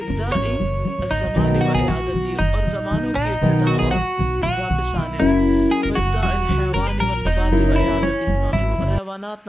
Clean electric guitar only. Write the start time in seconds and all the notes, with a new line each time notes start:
Already playing: A#4
0.32 C#5
1.11 D#4
1.61 F#4
1.75 G#4
1.88 F#4
2.39 D#4
3.15 D#4
3.67 F#4
3.79 G#4
3.91 F#4
4.43 F#4
5.01 E4
5.20 E4
5.71 G#4
5.83 A#4
5.95 F#4
6.23 F#4
6.74 A#4
6.87 B4
7.00 A#4
7.27 D#4
7.76 E4
8.03 C#4
8.53 E4